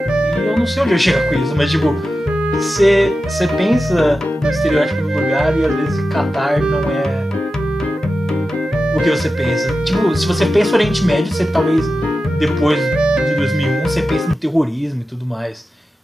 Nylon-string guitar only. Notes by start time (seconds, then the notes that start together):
0.35 A#3 D4 F4 A#4
0.84 A#3 D4 F4 A#4
1.34 A#3 D4 F4 A#4
1.81 A#3 D4 F4 A#4
2.03 A#3 D4 F4 A#4
2.52 A#3 D#4 G4 A#4
3.03 A#3 D#4 G4 A#4
3.51 A#3 D#4 G4 A#4
3.97 A#3 D#4 G4 A#4
4.21 A#3 D#4 G4 A#4
4.71 C4 D#4 G4 C5
5.20 C4 D#4 G4 C5
5.68 C4 D#4 G4 C5
6.14 C4 D#4 G4 C5
6.35 C4 D#4 G4 C5
6.85 C4 D#4 G4 C5
7.33 C4 D#4 G4 C5
7.81 C4 D#4 G4 C5
8.28 C4 D#4 G4 C5
8.52 C4 D#4 G4 C5
8.98 A#3 D4 F4 A#4
9.46 A#3 D4 F4 A#4
9.93 A#3 D4 F4 A#4
10.39 A#3 D4 F4 A#4
10.61 A#3 D4 F4 A#4
11.10 A#3 D4 F4 A#4
11.55 A#3 D4 F4 A#4
12.02 A#3 D4 F4 A#4
12.49 A#3 D4 F4 A#4
12.71 A#3 D4 F4 A#4
13.15 C4 D#4 G4 C5
13.63 C4 D#4 G4 C5
14.10 C4 D#4 G4 C5